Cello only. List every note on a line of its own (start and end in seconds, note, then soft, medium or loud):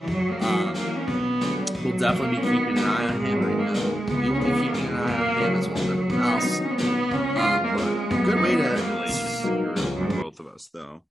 0.09 0.32 F#3 medium
0.31 0.42 A#3 medium
0.42 0.62 F#3 medium
0.66 0.74 A#3 medium
0.74 0.98 A#3 medium
0.96 1.09 C#4 medium
1.07 1.58 B3 medium
1.59 1.69 G3 soft
1.68 1.75 F#3 medium
1.76 2.12 F#3 medium
2.11 2.39 A#3 medium
2.37 2.43 C#4 medium
2.43 2.67 B3 loud
2.70 3.03 B3 medium
3.02 3.13 A#3 medium
3.12 3.37 G#3 medium
3.35 3.45 F#3 medium
3.43 3.61 G#3 loud
3.60 3.71 A#3 medium
3.69 3.76 G#3 medium
3.76 4.12 G#3 medium
4.11 4.32 B3 medium
4.32 4.41 C#4 medium
4.42 4.69 B3 loud
4.68 4.76 A#3 medium
4.76 5.04 G#3 medium
5.03 5.10 B3 medium
5.09 5.45 A#3 loud
5.43 5.63 F#3 loud
5.62 5.71 G#3 medium
5.70 5.76 F#3 medium
5.77 6.12 F#3 medium
6.11 6.39 B3 loud
6.38 6.54 D#4 medium
6.63 6.72 C#4 medium
6.71 6.79 B3 medium
6.80 7.15 B3 loud
7.13 7.39 C#4 loud
7.38 7.53 F4 loud
7.64 7.72 A#3 medium
7.70 7.77 G#3 medium
7.78 8.12 G#3 loud
8.11 8.38 B3 medium
8.37 8.48 D#4 loud
8.46 8.72 B3 loud
8.71 8.81 G#3 medium
8.79 9.78 A#3 medium
9.94 10.05 F#2 medium
10.04 10.12 G#2 medium
10.11 10.22 F#2 loud